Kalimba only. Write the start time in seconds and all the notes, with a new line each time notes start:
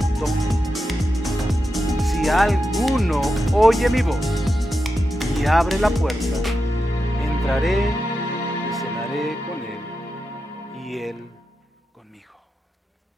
0.01 A#3
0.26 D#4
0.50 G#4
0.75 F4
1.00 D#4
1.25 G#4
1.50 A#3
1.74 D#4
1.99 G#4
2.24 F4
2.49 D#4
2.74 G#4
2.98 A#3
3.23 D#4
3.48 G#4
3.73 F4
3.97 D#4
4.22 G#4
4.47 A#3
4.72 D#4
4.97 G#4
5.21 F4
5.46 D#4
5.71 A#3
5.85 A#4
5.96 F4
6.21 G#4
6.35 A#4
6.45 A#3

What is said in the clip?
Toco. Si alguno oye mi voz y abre la puerta, entraré y cenaré con él y él conmigo.